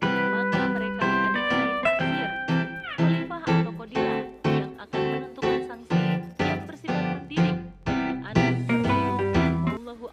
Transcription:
X:1
M:4/4
L:1/8
Q:"Swing" 1/4=123
K:C
V:1 name="Pedal steel guitar"
B4 c d2 e | g4 z4 | z8 | z8 |
z8 |]
V:2 name="Hollow-body jazz guitar"
G,4 G, B,2 C | C4 z4 | z8 | z8 |
z3 [_B,_B] [=B,=B] [G,G] [E,E] [C,C] |]
V:3 name="Steel-string acoustic guitar"
[C,G,B,EG] z [C,G,B,EG] z [C,G,B,EG] z [C,G,B,EG] z | [C,E,G,CEA] z [C,E,G,CEA] z [C,E,G,CEA] z [C,E,G,CEA] z | [D,A,C^FA] z [D,A,CFA] z [D,A,CFA] z [D,A,CFA] z | [G,,D,F,B,DG] z [G,,D,F,B,DG] z [G,,D,F,B,DG] z [G,,D,F,B,DG] z |
[C,G,B,EG] z [C,G,B,EG] z [C,G,B,EG] z [C,G,B,EG] z |]
V:4 name="Upright bass" clef=bass
z8 | z8 | z8 | z8 |
C,2 B,,2 G,,2 E,,2 |]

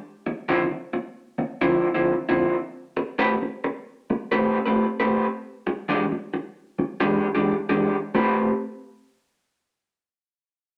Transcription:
X:1
M:4/4
L:1/16
Q:"Swing" 1/4=89
K:Am
V:1 name="Clean electric guitar"
z2 [D,F,CE] z6 [D,F,CE] z [D,F,CE] z [D,F,CE] z2 | z2 [A,CGB] z6 [A,CGB] z [A,CGB] z [A,CGB] z2 | z2 [E,^G,D=G] z6 [E,^G,D=G] z [E,^G,D=G] z [E,^G,D=G] z2 | [A,CGB]2 z12 z2 |]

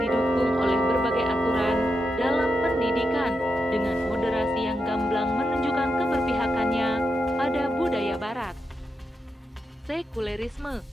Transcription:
X:1
M:4/4
L:1/8
Q:1/4=50
K:Fm
V:1 name="Flute"
b b b b b b b b | a8 |]
V:2 name="Oboe"
=e e e e e e e e | f8 |]
V:3 name="Clarinet"
G3 A B2 z2 | F8 |]
V:4 name="French horn"
C C C C C C C C | C8 |]
V:5 name="Bassoon" clef=bass
F,,2 F,,2 F,,2 F,,2 | F,,8 |]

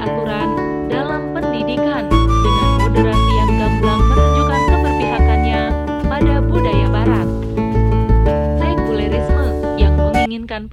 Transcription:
X:1
M:12/8
L:1/8
Q:3/8=117
K:D
V:1 name="Flute"
z12 | c' d' c'2 b a c' b a2 c' d'- | d'2 b a a ^g f3 z3 | z12 |
z8 z3 f |]
V:2 name="Kora"
A z E3 z F3 D2 D- | D z B3 z4 A2 A- | A z4 z F3 D2 D- | D z B3 z4 A2 A- |
A z E3 z F3 D2 D |]
V:3 name="Kora"
D,2 z F2 D,2 z D2 D2 | A,,2 z C2 A,,2 z A,2 A,2 | D,2 z F2 D,2 z D2 D2 | A,,2 z C2 A,,2 z A,2 A,2 |
D,2 z F2 D,2 z D2 D2 |]
V:4 name="Upright bass" clef=bass
z12 | A,,,3 A,,,3 A,,,3 A,,,2 A,,, | D,,3 D,,3 D,,3 D,,2 D,, | A,,,3 A,,,3 A,,,3 A,,,2 A,,, |
D,,3 D,,3 D,,3 D,,2 D,, |]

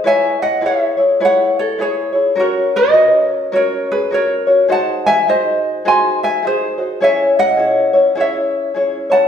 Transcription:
X:1
M:4/4
L:1/16
Q:"Swing" 1/4=104
K:C#m
V:1 name="Ukulele"
[eg]2 [df]2 [ce]4 [cf]2 [Ac]2 [Gc]3 z | [F^A]2 [Bd]4 z2 [Ac]2 [GB]2 [Ac]4 | [fa]2 [eg]2 [^Bd]4 [g^b]2 [eg]2 [GB]4 | [eg]2 [df]6 [ce]6 [fa]2 |]
V:2 name="Ukulele"
[EGBc]4 [EGBc]2 [EGc]2 [EGBc]4 [EGBc]2 [EGc]2 | [CF^Ac]4 [CFAc]4 [CFAc]4 [CFAc]2 [CFc]2 | [DFG^B]4 [DFGB]4 [DFGB]4 [DFGB]2 [DFB]2 | [CEGc]4 [CEGc]2 [CEc]2 [CEGc]4 [CEGc]2 [CEc]2 |]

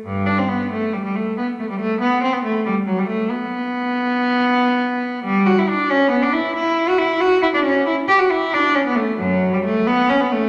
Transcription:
X:1
M:12/8
L:1/16
Q:3/8=92
K:Ador
V:1 name="Cello"
G,,2 D C B,2 A,2 G, G, A,2 B,2 A, G, A,2 B,2 C B, A,2 | G,2 F, G, A,2 B,16- B,2 | [K:Edor] G,2 F E D2 C2 B, D E2 E3 F E2 F2 E D C2 | E2 G F E2 D2 C B, A,2 [F,,F,]3 G, A,2 B,2 C B, A,2 |]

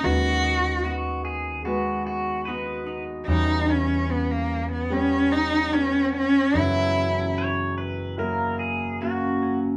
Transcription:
X:1
M:4/4
L:1/16
Q:1/4=74
K:Elyd
V:1 name="Pedal steel guitar"
z4 F2 G2 F2 F2 B3 z | z16 | z4 c2 B2 A2 G2 F3 z |]
V:2 name="Cello"
F4 z12 | D2 C2 B, A,2 B, C2 D2 C2 C2 | E4 z12 |]
V:3 name="Harp"
[D,F]2 D2 B,4 B,4 [B,DF]2 D2 | [E,=G]2 C6 B,4 [B,CG]2 C2 | [E,F]2 C6 A,4 [A,CF]2 C2 |]
V:4 name="Grand piano"
[G,FB]8 [G,FB]8 | [=G,Cc]8 [G,C=G]8 | [F,Ec]8 [F,EA]8 |]
V:5 name="Grand piano" clef=bass
[D,,D,]16 | [E,,E,]16 | [F,,,F,,]16 |]
V:6 name="Fretless electric bass" clef=bass
D,,16 | E,,16 | F,,16 |]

